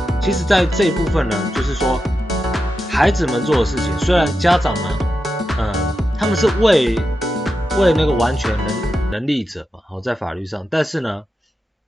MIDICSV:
0, 0, Header, 1, 4, 480
1, 0, Start_track
1, 0, Key_signature, 2, "major"
1, 0, Tempo, 491803
1, 1042, Time_signature, 4, 2, 24, 8
1, 8907, End_track
2, 0, Start_track
2, 0, Title_t, "Synth stab"
2, 0, Program_c, 0, 62
2, 81, Note_on_c, 0, 62, 84
2, 81, Note_on_c, 0, 69, 79
2, 81, Note_on_c, 0, 78, 101
2, 82, Note_on_c, 0, 71, 83
2, 199, Note_off_c, 0, 78, 0
2, 200, Note_off_c, 0, 62, 0
2, 200, Note_off_c, 0, 69, 0
2, 200, Note_off_c, 0, 71, 0
2, 221, Note_on_c, 0, 47, 94
2, 221, Note_on_c, 0, 62, 85
2, 221, Note_on_c, 0, 69, 89
2, 221, Note_on_c, 0, 71, 84
2, 221, Note_on_c, 0, 78, 104
2, 356, Note_off_c, 0, 47, 0
2, 356, Note_off_c, 0, 62, 0
2, 356, Note_off_c, 0, 69, 0
2, 356, Note_off_c, 0, 71, 0
2, 356, Note_off_c, 0, 78, 0
2, 701, Note_on_c, 0, 54, 86
2, 701, Note_on_c, 0, 64, 80
2, 701, Note_on_c, 0, 69, 77
2, 701, Note_on_c, 0, 73, 76
2, 701, Note_on_c, 0, 83, 97
2, 1018, Note_off_c, 0, 54, 0
2, 1018, Note_off_c, 0, 64, 0
2, 1018, Note_off_c, 0, 69, 0
2, 1018, Note_off_c, 0, 73, 0
2, 1018, Note_off_c, 0, 83, 0
2, 1042, Note_on_c, 0, 54, 80
2, 1042, Note_on_c, 0, 64, 73
2, 1042, Note_on_c, 0, 69, 70
2, 1042, Note_on_c, 0, 73, 67
2, 1042, Note_on_c, 0, 78, 85
2, 1258, Note_off_c, 0, 54, 0
2, 1258, Note_off_c, 0, 64, 0
2, 1258, Note_off_c, 0, 69, 0
2, 1258, Note_off_c, 0, 73, 0
2, 1258, Note_off_c, 0, 78, 0
2, 1282, Note_on_c, 0, 54, 93
2, 1282, Note_on_c, 0, 64, 85
2, 1282, Note_on_c, 0, 69, 84
2, 1282, Note_on_c, 0, 73, 83
2, 1282, Note_on_c, 0, 78, 103
2, 1445, Note_off_c, 0, 54, 0
2, 1445, Note_off_c, 0, 64, 0
2, 1445, Note_off_c, 0, 69, 0
2, 1445, Note_off_c, 0, 73, 0
2, 1445, Note_off_c, 0, 78, 0
2, 1761, Note_on_c, 0, 54, 99
2, 1761, Note_on_c, 0, 64, 91
2, 1761, Note_on_c, 0, 69, 89
2, 1761, Note_on_c, 0, 73, 88
2, 1761, Note_on_c, 0, 78, 112
2, 1924, Note_off_c, 0, 73, 0
2, 1925, Note_off_c, 0, 54, 0
2, 1925, Note_off_c, 0, 64, 0
2, 1925, Note_off_c, 0, 69, 0
2, 1925, Note_off_c, 0, 78, 0
2, 2241, Note_on_c, 0, 54, 99
2, 2241, Note_on_c, 0, 64, 90
2, 2241, Note_on_c, 0, 69, 90
2, 2241, Note_on_c, 0, 73, 89
2, 2241, Note_on_c, 0, 78, 106
2, 2359, Note_off_c, 0, 54, 0
2, 2359, Note_off_c, 0, 69, 0
2, 2359, Note_off_c, 0, 78, 0
2, 2360, Note_off_c, 0, 64, 0
2, 2360, Note_off_c, 0, 73, 0
2, 2380, Note_on_c, 0, 54, 99
2, 2380, Note_on_c, 0, 64, 93
2, 2380, Note_on_c, 0, 69, 91
2, 2380, Note_on_c, 0, 73, 90
2, 2380, Note_on_c, 0, 78, 108
2, 2618, Note_off_c, 0, 64, 0
2, 2618, Note_off_c, 0, 73, 0
2, 2619, Note_off_c, 0, 54, 0
2, 2619, Note_off_c, 0, 69, 0
2, 2619, Note_off_c, 0, 78, 0
2, 2961, Note_on_c, 0, 73, 70
2, 2961, Note_on_c, 0, 78, 80
2, 2962, Note_on_c, 0, 50, 74
2, 2962, Note_on_c, 0, 62, 70
2, 2962, Note_on_c, 0, 69, 70
2, 3125, Note_off_c, 0, 50, 0
2, 3125, Note_off_c, 0, 62, 0
2, 3125, Note_off_c, 0, 69, 0
2, 3125, Note_off_c, 0, 73, 0
2, 3125, Note_off_c, 0, 78, 0
2, 3202, Note_on_c, 0, 50, 81
2, 3202, Note_on_c, 0, 62, 79
2, 3202, Note_on_c, 0, 69, 77
2, 3202, Note_on_c, 0, 73, 76
2, 3202, Note_on_c, 0, 78, 91
2, 3658, Note_off_c, 0, 50, 0
2, 3658, Note_off_c, 0, 62, 0
2, 3658, Note_off_c, 0, 69, 0
2, 3658, Note_off_c, 0, 73, 0
2, 3658, Note_off_c, 0, 78, 0
2, 3683, Note_on_c, 0, 50, 97
2, 3683, Note_on_c, 0, 62, 88
2, 3683, Note_on_c, 0, 69, 89
2, 3683, Note_on_c, 0, 73, 88
2, 3683, Note_on_c, 0, 78, 105
2, 3898, Note_off_c, 0, 50, 0
2, 3898, Note_off_c, 0, 62, 0
2, 3898, Note_off_c, 0, 69, 0
2, 3898, Note_off_c, 0, 73, 0
2, 3898, Note_off_c, 0, 78, 0
2, 3922, Note_on_c, 0, 50, 91
2, 3922, Note_on_c, 0, 62, 85
2, 3922, Note_on_c, 0, 69, 81
2, 3922, Note_on_c, 0, 73, 83
2, 3922, Note_on_c, 0, 78, 97
2, 4040, Note_off_c, 0, 50, 0
2, 4040, Note_off_c, 0, 62, 0
2, 4040, Note_off_c, 0, 69, 0
2, 4040, Note_off_c, 0, 73, 0
2, 4040, Note_off_c, 0, 78, 0
2, 4060, Note_on_c, 0, 50, 93
2, 4060, Note_on_c, 0, 73, 87
2, 4060, Note_on_c, 0, 78, 101
2, 4061, Note_on_c, 0, 62, 85
2, 4061, Note_on_c, 0, 69, 88
2, 4195, Note_off_c, 0, 50, 0
2, 4195, Note_off_c, 0, 62, 0
2, 4195, Note_off_c, 0, 69, 0
2, 4195, Note_off_c, 0, 73, 0
2, 4195, Note_off_c, 0, 78, 0
2, 4541, Note_on_c, 0, 50, 87
2, 4541, Note_on_c, 0, 62, 77
2, 4541, Note_on_c, 0, 69, 81
2, 4541, Note_on_c, 0, 73, 81
2, 4541, Note_on_c, 0, 83, 97
2, 4858, Note_off_c, 0, 50, 0
2, 4858, Note_off_c, 0, 62, 0
2, 4858, Note_off_c, 0, 69, 0
2, 4858, Note_off_c, 0, 73, 0
2, 4858, Note_off_c, 0, 83, 0
2, 4882, Note_on_c, 0, 50, 75
2, 4882, Note_on_c, 0, 62, 70
2, 4882, Note_on_c, 0, 69, 73
2, 4882, Note_on_c, 0, 73, 70
2, 4882, Note_on_c, 0, 78, 83
2, 5098, Note_off_c, 0, 50, 0
2, 5098, Note_off_c, 0, 62, 0
2, 5098, Note_off_c, 0, 69, 0
2, 5098, Note_off_c, 0, 73, 0
2, 5098, Note_off_c, 0, 78, 0
2, 5121, Note_on_c, 0, 62, 88
2, 5121, Note_on_c, 0, 69, 85
2, 5121, Note_on_c, 0, 73, 87
2, 5122, Note_on_c, 0, 50, 94
2, 5122, Note_on_c, 0, 78, 107
2, 5285, Note_off_c, 0, 50, 0
2, 5285, Note_off_c, 0, 62, 0
2, 5285, Note_off_c, 0, 69, 0
2, 5285, Note_off_c, 0, 73, 0
2, 5285, Note_off_c, 0, 78, 0
2, 5601, Note_on_c, 0, 50, 100
2, 5601, Note_on_c, 0, 62, 93
2, 5601, Note_on_c, 0, 78, 109
2, 5602, Note_on_c, 0, 69, 90
2, 5602, Note_on_c, 0, 73, 92
2, 5765, Note_off_c, 0, 50, 0
2, 5765, Note_off_c, 0, 62, 0
2, 5765, Note_off_c, 0, 69, 0
2, 5765, Note_off_c, 0, 73, 0
2, 5765, Note_off_c, 0, 78, 0
2, 6081, Note_on_c, 0, 50, 94
2, 6081, Note_on_c, 0, 62, 90
2, 6081, Note_on_c, 0, 69, 90
2, 6081, Note_on_c, 0, 78, 108
2, 6082, Note_on_c, 0, 73, 93
2, 6199, Note_off_c, 0, 62, 0
2, 6200, Note_off_c, 0, 50, 0
2, 6200, Note_off_c, 0, 69, 0
2, 6200, Note_off_c, 0, 73, 0
2, 6200, Note_off_c, 0, 78, 0
2, 6220, Note_on_c, 0, 50, 99
2, 6220, Note_on_c, 0, 62, 93
2, 6220, Note_on_c, 0, 69, 95
2, 6220, Note_on_c, 0, 73, 89
2, 6220, Note_on_c, 0, 78, 111
2, 6458, Note_off_c, 0, 50, 0
2, 6458, Note_off_c, 0, 62, 0
2, 6458, Note_off_c, 0, 69, 0
2, 6458, Note_off_c, 0, 73, 0
2, 6458, Note_off_c, 0, 78, 0
2, 6802, Note_on_c, 0, 47, 77
2, 6802, Note_on_c, 0, 62, 70
2, 6802, Note_on_c, 0, 69, 73
2, 6802, Note_on_c, 0, 71, 73
2, 6802, Note_on_c, 0, 78, 82
2, 6965, Note_off_c, 0, 47, 0
2, 6965, Note_off_c, 0, 62, 0
2, 6965, Note_off_c, 0, 69, 0
2, 6965, Note_off_c, 0, 71, 0
2, 6965, Note_off_c, 0, 78, 0
2, 7041, Note_on_c, 0, 47, 83
2, 7041, Note_on_c, 0, 62, 76
2, 7041, Note_on_c, 0, 69, 75
2, 7041, Note_on_c, 0, 71, 73
2, 7041, Note_on_c, 0, 78, 89
2, 7497, Note_off_c, 0, 47, 0
2, 7497, Note_off_c, 0, 62, 0
2, 7497, Note_off_c, 0, 69, 0
2, 7497, Note_off_c, 0, 71, 0
2, 7497, Note_off_c, 0, 78, 0
2, 7521, Note_on_c, 0, 62, 90
2, 7521, Note_on_c, 0, 71, 91
2, 7521, Note_on_c, 0, 78, 112
2, 7522, Note_on_c, 0, 47, 97
2, 7522, Note_on_c, 0, 69, 92
2, 7737, Note_off_c, 0, 62, 0
2, 7737, Note_off_c, 0, 71, 0
2, 7737, Note_off_c, 0, 78, 0
2, 7738, Note_off_c, 0, 47, 0
2, 7738, Note_off_c, 0, 69, 0
2, 7762, Note_on_c, 0, 62, 85
2, 7762, Note_on_c, 0, 69, 83
2, 7762, Note_on_c, 0, 71, 85
2, 7762, Note_on_c, 0, 78, 104
2, 7880, Note_off_c, 0, 62, 0
2, 7880, Note_off_c, 0, 69, 0
2, 7880, Note_off_c, 0, 71, 0
2, 7880, Note_off_c, 0, 78, 0
2, 7900, Note_on_c, 0, 47, 91
2, 7900, Note_on_c, 0, 69, 88
2, 7900, Note_on_c, 0, 71, 85
2, 7900, Note_on_c, 0, 78, 104
2, 7901, Note_on_c, 0, 62, 82
2, 8035, Note_off_c, 0, 47, 0
2, 8035, Note_off_c, 0, 62, 0
2, 8035, Note_off_c, 0, 69, 0
2, 8035, Note_off_c, 0, 71, 0
2, 8035, Note_off_c, 0, 78, 0
2, 8380, Note_on_c, 0, 54, 86
2, 8380, Note_on_c, 0, 64, 82
2, 8380, Note_on_c, 0, 69, 80
2, 8380, Note_on_c, 0, 73, 79
2, 8381, Note_on_c, 0, 83, 97
2, 8697, Note_off_c, 0, 69, 0
2, 8697, Note_off_c, 0, 73, 0
2, 8698, Note_off_c, 0, 54, 0
2, 8698, Note_off_c, 0, 64, 0
2, 8698, Note_off_c, 0, 83, 0
2, 8722, Note_on_c, 0, 69, 70
2, 8722, Note_on_c, 0, 78, 85
2, 8723, Note_on_c, 0, 54, 74
2, 8723, Note_on_c, 0, 64, 71
2, 8723, Note_on_c, 0, 73, 71
2, 8907, Note_off_c, 0, 54, 0
2, 8907, Note_off_c, 0, 64, 0
2, 8907, Note_off_c, 0, 69, 0
2, 8907, Note_off_c, 0, 73, 0
2, 8907, Note_off_c, 0, 78, 0
2, 8907, End_track
3, 0, Start_track
3, 0, Title_t, "FM bass"
3, 0, Program_c, 1, 39
3, 82, Note_on_c, 1, 45, 100
3, 177, Note_off_c, 1, 45, 0
3, 322, Note_on_c, 1, 38, 102
3, 461, Note_on_c, 1, 35, 102
3, 475, Note_off_c, 1, 38, 0
3, 530, Note_off_c, 1, 35, 0
3, 940, Note_on_c, 1, 30, 91
3, 1010, Note_off_c, 1, 30, 0
3, 1043, Note_on_c, 1, 30, 100
3, 1137, Note_off_c, 1, 30, 0
3, 1522, Note_on_c, 1, 30, 92
3, 1698, Note_off_c, 1, 30, 0
3, 1762, Note_on_c, 1, 30, 84
3, 1938, Note_off_c, 1, 30, 0
3, 2002, Note_on_c, 1, 40, 101
3, 2097, Note_off_c, 1, 40, 0
3, 2241, Note_on_c, 1, 33, 97
3, 2337, Note_off_c, 1, 33, 0
3, 2380, Note_on_c, 1, 35, 82
3, 2450, Note_off_c, 1, 35, 0
3, 2860, Note_on_c, 1, 37, 82
3, 2930, Note_off_c, 1, 37, 0
3, 2962, Note_on_c, 1, 38, 99
3, 3057, Note_off_c, 1, 38, 0
3, 3442, Note_on_c, 1, 38, 94
3, 3618, Note_off_c, 1, 38, 0
3, 3681, Note_on_c, 1, 38, 80
3, 3858, Note_off_c, 1, 38, 0
3, 3922, Note_on_c, 1, 33, 101
3, 4017, Note_off_c, 1, 33, 0
3, 4162, Note_on_c, 1, 42, 98
3, 4300, Note_on_c, 1, 38, 103
3, 4315, Note_off_c, 1, 42, 0
3, 4370, Note_off_c, 1, 38, 0
3, 4780, Note_on_c, 1, 33, 96
3, 4850, Note_off_c, 1, 33, 0
3, 4882, Note_on_c, 1, 38, 102
3, 4977, Note_off_c, 1, 38, 0
3, 5362, Note_on_c, 1, 38, 97
3, 5538, Note_off_c, 1, 38, 0
3, 5602, Note_on_c, 1, 38, 81
3, 5778, Note_off_c, 1, 38, 0
3, 5843, Note_on_c, 1, 33, 100
3, 5937, Note_off_c, 1, 33, 0
3, 6082, Note_on_c, 1, 42, 100
3, 6221, Note_on_c, 1, 38, 103
3, 6236, Note_off_c, 1, 42, 0
3, 6290, Note_off_c, 1, 38, 0
3, 6701, Note_on_c, 1, 33, 92
3, 6770, Note_off_c, 1, 33, 0
3, 6802, Note_on_c, 1, 35, 97
3, 6897, Note_off_c, 1, 35, 0
3, 7282, Note_on_c, 1, 35, 90
3, 7458, Note_off_c, 1, 35, 0
3, 7522, Note_on_c, 1, 35, 83
3, 7698, Note_off_c, 1, 35, 0
3, 7762, Note_on_c, 1, 45, 102
3, 7857, Note_off_c, 1, 45, 0
3, 8002, Note_on_c, 1, 38, 100
3, 8141, Note_on_c, 1, 35, 101
3, 8156, Note_off_c, 1, 38, 0
3, 8210, Note_off_c, 1, 35, 0
3, 8621, Note_on_c, 1, 30, 94
3, 8690, Note_off_c, 1, 30, 0
3, 8722, Note_on_c, 1, 30, 99
3, 8817, Note_off_c, 1, 30, 0
3, 8907, End_track
4, 0, Start_track
4, 0, Title_t, "Drums"
4, 79, Note_on_c, 9, 54, 44
4, 83, Note_on_c, 9, 36, 127
4, 177, Note_off_c, 9, 54, 0
4, 180, Note_off_c, 9, 36, 0
4, 214, Note_on_c, 9, 63, 66
4, 312, Note_off_c, 9, 63, 0
4, 319, Note_on_c, 9, 54, 104
4, 322, Note_on_c, 9, 46, 114
4, 417, Note_off_c, 9, 54, 0
4, 420, Note_off_c, 9, 46, 0
4, 463, Note_on_c, 9, 54, 53
4, 557, Note_off_c, 9, 54, 0
4, 557, Note_on_c, 9, 54, 45
4, 563, Note_on_c, 9, 36, 109
4, 563, Note_on_c, 9, 37, 66
4, 565, Note_on_c, 9, 39, 122
4, 654, Note_off_c, 9, 54, 0
4, 660, Note_off_c, 9, 36, 0
4, 660, Note_off_c, 9, 37, 0
4, 663, Note_off_c, 9, 39, 0
4, 800, Note_on_c, 9, 54, 101
4, 802, Note_on_c, 9, 46, 121
4, 806, Note_on_c, 9, 63, 93
4, 898, Note_off_c, 9, 54, 0
4, 899, Note_off_c, 9, 46, 0
4, 904, Note_off_c, 9, 63, 0
4, 940, Note_on_c, 9, 54, 55
4, 941, Note_on_c, 9, 37, 81
4, 1036, Note_off_c, 9, 54, 0
4, 1036, Note_on_c, 9, 54, 38
4, 1038, Note_off_c, 9, 37, 0
4, 1042, Note_on_c, 9, 36, 126
4, 1134, Note_off_c, 9, 54, 0
4, 1140, Note_off_c, 9, 36, 0
4, 1281, Note_on_c, 9, 54, 92
4, 1282, Note_on_c, 9, 37, 75
4, 1282, Note_on_c, 9, 46, 116
4, 1378, Note_off_c, 9, 54, 0
4, 1380, Note_off_c, 9, 37, 0
4, 1380, Note_off_c, 9, 46, 0
4, 1419, Note_on_c, 9, 63, 91
4, 1423, Note_on_c, 9, 54, 53
4, 1516, Note_off_c, 9, 63, 0
4, 1521, Note_off_c, 9, 54, 0
4, 1522, Note_on_c, 9, 36, 113
4, 1524, Note_on_c, 9, 39, 115
4, 1524, Note_on_c, 9, 54, 42
4, 1620, Note_off_c, 9, 36, 0
4, 1621, Note_off_c, 9, 54, 0
4, 1622, Note_off_c, 9, 39, 0
4, 1759, Note_on_c, 9, 54, 105
4, 1762, Note_on_c, 9, 46, 110
4, 1857, Note_off_c, 9, 54, 0
4, 1860, Note_off_c, 9, 46, 0
4, 1894, Note_on_c, 9, 54, 57
4, 1992, Note_off_c, 9, 54, 0
4, 2000, Note_on_c, 9, 54, 42
4, 2002, Note_on_c, 9, 36, 120
4, 2098, Note_off_c, 9, 54, 0
4, 2100, Note_off_c, 9, 36, 0
4, 2140, Note_on_c, 9, 63, 62
4, 2238, Note_off_c, 9, 63, 0
4, 2242, Note_on_c, 9, 46, 116
4, 2250, Note_on_c, 9, 54, 94
4, 2339, Note_off_c, 9, 46, 0
4, 2347, Note_off_c, 9, 54, 0
4, 2377, Note_on_c, 9, 54, 58
4, 2474, Note_off_c, 9, 54, 0
4, 2482, Note_on_c, 9, 36, 108
4, 2482, Note_on_c, 9, 37, 61
4, 2483, Note_on_c, 9, 54, 43
4, 2485, Note_on_c, 9, 39, 119
4, 2580, Note_off_c, 9, 36, 0
4, 2580, Note_off_c, 9, 37, 0
4, 2580, Note_off_c, 9, 54, 0
4, 2583, Note_off_c, 9, 39, 0
4, 2714, Note_on_c, 9, 63, 91
4, 2721, Note_on_c, 9, 54, 85
4, 2722, Note_on_c, 9, 46, 111
4, 2812, Note_off_c, 9, 63, 0
4, 2819, Note_off_c, 9, 54, 0
4, 2820, Note_off_c, 9, 46, 0
4, 2861, Note_on_c, 9, 37, 80
4, 2869, Note_on_c, 9, 54, 53
4, 2958, Note_off_c, 9, 37, 0
4, 2962, Note_on_c, 9, 36, 124
4, 2965, Note_off_c, 9, 54, 0
4, 2965, Note_on_c, 9, 54, 39
4, 3060, Note_off_c, 9, 36, 0
4, 3063, Note_off_c, 9, 54, 0
4, 3202, Note_on_c, 9, 37, 81
4, 3202, Note_on_c, 9, 46, 106
4, 3208, Note_on_c, 9, 54, 98
4, 3300, Note_off_c, 9, 37, 0
4, 3300, Note_off_c, 9, 46, 0
4, 3305, Note_off_c, 9, 54, 0
4, 3335, Note_on_c, 9, 54, 49
4, 3341, Note_on_c, 9, 63, 96
4, 3432, Note_off_c, 9, 54, 0
4, 3439, Note_off_c, 9, 63, 0
4, 3442, Note_on_c, 9, 36, 108
4, 3443, Note_on_c, 9, 54, 38
4, 3444, Note_on_c, 9, 39, 112
4, 3540, Note_off_c, 9, 36, 0
4, 3541, Note_off_c, 9, 54, 0
4, 3542, Note_off_c, 9, 39, 0
4, 3680, Note_on_c, 9, 54, 99
4, 3682, Note_on_c, 9, 46, 110
4, 3777, Note_off_c, 9, 54, 0
4, 3780, Note_off_c, 9, 46, 0
4, 3822, Note_on_c, 9, 54, 54
4, 3920, Note_off_c, 9, 54, 0
4, 3922, Note_on_c, 9, 36, 119
4, 3926, Note_on_c, 9, 54, 40
4, 4020, Note_off_c, 9, 36, 0
4, 4024, Note_off_c, 9, 54, 0
4, 4063, Note_on_c, 9, 63, 68
4, 4161, Note_off_c, 9, 63, 0
4, 4162, Note_on_c, 9, 46, 111
4, 4164, Note_on_c, 9, 54, 96
4, 4260, Note_off_c, 9, 46, 0
4, 4262, Note_off_c, 9, 54, 0
4, 4299, Note_on_c, 9, 54, 53
4, 4396, Note_off_c, 9, 54, 0
4, 4400, Note_on_c, 9, 54, 40
4, 4402, Note_on_c, 9, 36, 101
4, 4402, Note_on_c, 9, 37, 63
4, 4404, Note_on_c, 9, 39, 114
4, 4498, Note_off_c, 9, 54, 0
4, 4500, Note_off_c, 9, 36, 0
4, 4500, Note_off_c, 9, 37, 0
4, 4502, Note_off_c, 9, 39, 0
4, 4639, Note_on_c, 9, 63, 87
4, 4642, Note_on_c, 9, 46, 107
4, 4642, Note_on_c, 9, 54, 92
4, 4737, Note_off_c, 9, 63, 0
4, 4739, Note_off_c, 9, 54, 0
4, 4740, Note_off_c, 9, 46, 0
4, 4779, Note_on_c, 9, 54, 55
4, 4781, Note_on_c, 9, 37, 81
4, 4876, Note_off_c, 9, 54, 0
4, 4878, Note_off_c, 9, 37, 0
4, 4882, Note_on_c, 9, 36, 116
4, 4882, Note_on_c, 9, 54, 36
4, 4979, Note_off_c, 9, 54, 0
4, 4980, Note_off_c, 9, 36, 0
4, 5121, Note_on_c, 9, 54, 89
4, 5122, Note_on_c, 9, 37, 81
4, 5122, Note_on_c, 9, 46, 105
4, 5218, Note_off_c, 9, 54, 0
4, 5220, Note_off_c, 9, 37, 0
4, 5220, Note_off_c, 9, 46, 0
4, 5260, Note_on_c, 9, 54, 50
4, 5269, Note_on_c, 9, 63, 93
4, 5358, Note_off_c, 9, 54, 0
4, 5362, Note_on_c, 9, 36, 105
4, 5365, Note_on_c, 9, 39, 114
4, 5366, Note_off_c, 9, 63, 0
4, 5460, Note_off_c, 9, 36, 0
4, 5462, Note_off_c, 9, 39, 0
4, 5598, Note_on_c, 9, 54, 93
4, 5603, Note_on_c, 9, 46, 104
4, 5696, Note_off_c, 9, 54, 0
4, 5700, Note_off_c, 9, 46, 0
4, 5742, Note_on_c, 9, 54, 49
4, 5840, Note_off_c, 9, 54, 0
4, 5842, Note_on_c, 9, 36, 112
4, 5842, Note_on_c, 9, 54, 37
4, 5940, Note_off_c, 9, 36, 0
4, 5940, Note_off_c, 9, 54, 0
4, 5982, Note_on_c, 9, 63, 63
4, 6079, Note_on_c, 9, 54, 93
4, 6080, Note_off_c, 9, 63, 0
4, 6082, Note_on_c, 9, 46, 109
4, 6177, Note_off_c, 9, 54, 0
4, 6180, Note_off_c, 9, 46, 0
4, 6218, Note_on_c, 9, 54, 53
4, 6316, Note_off_c, 9, 54, 0
4, 6322, Note_on_c, 9, 36, 104
4, 6322, Note_on_c, 9, 37, 64
4, 6325, Note_on_c, 9, 39, 115
4, 6329, Note_on_c, 9, 54, 42
4, 6420, Note_off_c, 9, 36, 0
4, 6420, Note_off_c, 9, 37, 0
4, 6422, Note_off_c, 9, 39, 0
4, 6427, Note_off_c, 9, 54, 0
4, 6561, Note_on_c, 9, 63, 90
4, 6562, Note_on_c, 9, 46, 110
4, 6566, Note_on_c, 9, 54, 91
4, 6658, Note_off_c, 9, 63, 0
4, 6660, Note_off_c, 9, 46, 0
4, 6663, Note_off_c, 9, 54, 0
4, 6698, Note_on_c, 9, 54, 47
4, 6702, Note_on_c, 9, 37, 81
4, 6795, Note_off_c, 9, 54, 0
4, 6797, Note_on_c, 9, 54, 42
4, 6799, Note_off_c, 9, 37, 0
4, 6802, Note_on_c, 9, 36, 119
4, 6895, Note_off_c, 9, 54, 0
4, 6900, Note_off_c, 9, 36, 0
4, 7040, Note_on_c, 9, 54, 91
4, 7043, Note_on_c, 9, 37, 84
4, 7043, Note_on_c, 9, 46, 107
4, 7137, Note_off_c, 9, 54, 0
4, 7140, Note_off_c, 9, 37, 0
4, 7140, Note_off_c, 9, 46, 0
4, 7176, Note_on_c, 9, 63, 83
4, 7183, Note_on_c, 9, 54, 54
4, 7273, Note_off_c, 9, 63, 0
4, 7281, Note_off_c, 9, 54, 0
4, 7282, Note_on_c, 9, 36, 103
4, 7282, Note_on_c, 9, 54, 36
4, 7285, Note_on_c, 9, 39, 114
4, 7380, Note_off_c, 9, 36, 0
4, 7380, Note_off_c, 9, 54, 0
4, 7383, Note_off_c, 9, 39, 0
4, 7514, Note_on_c, 9, 54, 84
4, 7523, Note_on_c, 9, 46, 100
4, 7611, Note_off_c, 9, 54, 0
4, 7620, Note_off_c, 9, 46, 0
4, 7662, Note_on_c, 9, 54, 46
4, 7759, Note_off_c, 9, 54, 0
4, 7762, Note_on_c, 9, 36, 117
4, 7765, Note_on_c, 9, 54, 39
4, 7860, Note_off_c, 9, 36, 0
4, 7862, Note_off_c, 9, 54, 0
4, 7899, Note_on_c, 9, 63, 65
4, 7996, Note_off_c, 9, 63, 0
4, 8001, Note_on_c, 9, 54, 93
4, 8002, Note_on_c, 9, 46, 101
4, 8098, Note_off_c, 9, 54, 0
4, 8100, Note_off_c, 9, 46, 0
4, 8138, Note_on_c, 9, 54, 54
4, 8236, Note_off_c, 9, 54, 0
4, 8240, Note_on_c, 9, 54, 43
4, 8242, Note_on_c, 9, 36, 99
4, 8242, Note_on_c, 9, 37, 69
4, 8245, Note_on_c, 9, 39, 119
4, 8338, Note_off_c, 9, 54, 0
4, 8340, Note_off_c, 9, 36, 0
4, 8340, Note_off_c, 9, 37, 0
4, 8342, Note_off_c, 9, 39, 0
4, 8474, Note_on_c, 9, 54, 99
4, 8477, Note_on_c, 9, 63, 98
4, 8482, Note_on_c, 9, 46, 104
4, 8571, Note_off_c, 9, 54, 0
4, 8575, Note_off_c, 9, 63, 0
4, 8580, Note_off_c, 9, 46, 0
4, 8620, Note_on_c, 9, 37, 86
4, 8625, Note_on_c, 9, 54, 50
4, 8718, Note_off_c, 9, 37, 0
4, 8722, Note_off_c, 9, 54, 0
4, 8722, Note_on_c, 9, 36, 115
4, 8723, Note_on_c, 9, 54, 38
4, 8819, Note_off_c, 9, 36, 0
4, 8821, Note_off_c, 9, 54, 0
4, 8907, End_track
0, 0, End_of_file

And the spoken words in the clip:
其实，在这一部分呢，就是说孩子们做的事情，虽然家长们嗯、他们是为为那个完全能能力者嘛，好在法律上，但是呢